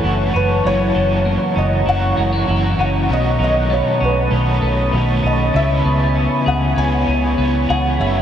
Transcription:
Already playing: clean electric guitar F#2 A3 C#4, felt piano A4, ambient pad C#5 F#5 A5
0.02 fingered electric bass F#1, overdriven electric guitar E3 A3 C#4, clean electric guitar E3
0.06 overdriven electric guitar F#4
0.34 fingered electric bass F#1, clean electric guitar C#4, felt piano B4
0.63 fingered electric bass F#1, overdriven electric guitar F#2 C#3 E3, clean electric guitar F#2, felt piano C#5, ambient pad A#5
0.68 overdriven electric guitar A#3 E4 F#4
0.95 fingered electric bass F#1, clean electric guitar E3
1.25 clean electric guitar A#3
1.56 fingered electric bass F#1, clean electric guitar C#4, felt piano D#5
1.85 fingered electric bass F#1, overdriven electric guitar E3 A#3 E4, clean electric guitar E3, felt piano F#5
1.89 overdriven electric guitar F#4
2.17 fingered electric bass F#1, clean electric guitar G#3
2.33 clean electric guitar A#3
2.46 fingered electric bass F#1, overdriven electric guitar E3 A#3 E4, clean electric guitar E3
2.51 overdriven electric guitar F#4
2.78 fingered electric bass F#1, clean electric guitar C#4, felt piano F#5
3.08 fingered electric bass B1, overdriven electric guitar B2 D#3 F#3 A3 C#4 F#4, clean electric guitar B2, ambient pad A5 B5 D#6
3.13 felt piano D#5
3.38 fingered electric bass B1, clean electric guitar D#3, overdriven electric guitar A3 C#4 F#4
3.43 overdriven electric guitar F#3, felt piano D#5
3.70 clean electric guitar A3, felt piano C#5
4.00 fingered electric bass B1, clean electric guitar C#4, felt piano B4
4.31 fingered electric bass B1, clean electric guitar D#3, overdriven electric guitar F#3 A3 C#4
4.35 overdriven electric guitar F#4
4.62 fingered electric bass B1, clean electric guitar A3
4.92 fingered electric bass B1, clean electric guitar D#3, overdriven electric guitar F#3 A3
4.96 overdriven electric guitar C#4 F#4
5.23 fingered electric bass B1, clean electric guitar C#4, felt piano D#5
5.53 fingered electric bass C#2, overdriven electric guitar C#3 E3, clean electric guitar C#3, ambient pad C#5 G#5, felt piano E5
5.57 overdriven electric guitar B3 C#4 G#4
5.85 fingered electric bass C#2, clean electric guitar B3
6.15 clean electric guitar C#4
6.46 fingered electric bass C#2, clean electric guitar G#4, felt piano F#5
6.76 fingered electric bass C#2, overdriven electric guitar E3 B3 C#4, clean electric guitar B3, felt piano G#5
6.82 overdriven electric guitar G#4
7.07 fingered electric bass C#2, clean electric guitar C#4
7.38 fingered electric bass C#2, overdriven electric guitar E3 B3 C#4, clean electric guitar B3
7.42 overdriven electric guitar G#4
7.69 fingered electric bass C#2, clean electric guitar G#4, felt piano F#5
7.99 fingered electric bass F#1, overdriven electric guitar F#2 C#3 E3 A3 C#4 F#4, clean electric guitar F#2, felt piano E5

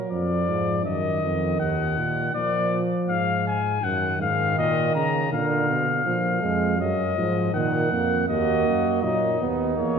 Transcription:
Already playing: trombone F#3
0.10 bass trombone F2, trombone F3, trumpet D5
0.49 bass trombone G#2
0.85 bass trombone F#2, trombone D#3, trumpet D#5
1.22 bass trombone F2
1.60 bass trombone D#2, trumpet F#5
1.97 bass trombone A#2
2.34 bass trombone A#2, trombone F3, trumpet D5
3.08 bass trombone G#2, trumpet F5
3.47 trumpet G#5
3.82 bass trombone F#2, trombone D#3, trumpet F#5
4.21 bass trombone G#2, trumpet F5
4.59 bass trombone A#2, trumpet D#5
4.95 bass trombone C#3, trumpet A#5
5.32 bass trombone A#2, trombone D3, trumpet F5
5.69 bass trombone B2
6.06 bass trombone A#2, trombone F3
6.42 bass trombone F2, trombone G#3
6.79 bass trombone F#2, trombone F#3, trumpet D#5
7.17 bass trombone G#2, trombone F3
7.53 bass trombone A#2, trombone D#3, trumpet F#5
7.91 bass trombone F2, trombone A#3
8.28 bass trombone D#2, trombone A#3, flugelhorn F#4, trumpet D#5
8.67 bass trombone F#2
9.02 bass trombone A#2, trombone F#3, flugelhorn D#4, trumpet D#5
9.40 bass trombone D#2, trombone B3
9.77 bass trombone E2, trombone A#3, trumpet C#5

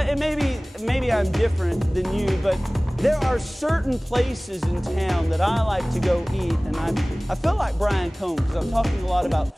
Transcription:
Already playing: fm bass E1
0.07 shaker
0.17 open hi-hat
0.31 closed hi-hat, shaker
0.41 kick, snare, closed hi-hat, shaker
0.54 shaker
0.64 open hi-hat
0.78 closed hi-hat, shaker
0.88 wobble bass E1, kick, closed hi-hat, shaker
1.02 shaker
1.11 fm bass D2, open hi-hat
1.25 closed hi-hat, shaker
1.34 fm bass E2, kick, snare, closed hi-hat, shaker
1.48 shaker
1.58 open hi-hat
1.72 fm bass E1, shaker
1.81 kick, closed hi-hat, shaker
1.95 open hi-hat, shaker
2.05 wobble bass E1, open hi-hat
2.18 closed hi-hat, shaker
2.28 kick, snare, closed hi-hat, shaker
2.43 shaker
2.52 wobble bass E1, open hi-hat
2.65 closed hi-hat, shaker
2.75 wobble bass E1, kick, closed hi-hat, shaker
2.90 shaker
2.98 fm bass E1, snare, open hi-hat
3.12 closed hi-hat, shaker
3.22 fm bass E1, kick, snare, closed hi-hat, shaker
3.36 shaker
3.45 open hi-hat
3.59 shaker
3.68 fm bass E1, kick, closed hi-hat, shaker
3.83 shaker
3.92 open hi-hat
4.06 closed hi-hat, shaker
4.16 kick, snare, closed hi-hat, shaker
4.29 shaker
4.39 open hi-hat
4.53 closed hi-hat, shaker
4.62 wobble bass E1, kick, closed hi-hat, shaker
4.77 shaker
4.86 fm bass D2, open hi-hat
5.00 closed hi-hat, shaker
5.09 fm bass E2, kick, snare, closed hi-hat, shaker
5.24 shaker
5.33 open hi-hat
5.47 fm bass E1, shaker
5.56 kick, closed hi-hat, shaker
5.70 open hi-hat, shaker
5.80 wobble bass E1, open hi-hat
5.94 closed hi-hat, shaker
6.03 kick, snare, closed hi-hat, shaker
6.17 shaker
6.27 wobble bass E1, kick, open hi-hat
6.41 closed hi-hat, shaker
6.50 wobble bass G1, kick, closed hi-hat, shaker
6.64 shaker
6.73 snare, open hi-hat
6.87 fm bass E1, closed hi-hat, shaker
6.97 kick, snare, closed hi-hat, shaker
7.11 fm bass E1, shaker
7.20 open hi-hat
7.34 shaker
7.44 fm bass A1, kick, closed hi-hat, shaker
7.58 shaker
7.67 open hi-hat
7.81 closed hi-hat, shaker
7.91 kick, snare, closed hi-hat, shaker
8.05 shaker
8.14 open hi-hat
8.28 closed hi-hat, shaker
8.37 wobble bass A1, kick, closed hi-hat, shaker
8.51 shaker
8.61 fm bass F#1, open hi-hat
8.75 closed hi-hat, shaker
8.84 fm bass A1, kick, snare, closed hi-hat, shaker
8.98 shaker
9.08 open hi-hat
9.22 fm bass A1, shaker
9.31 kick, closed hi-hat, shaker
9.45 open hi-hat, shaker

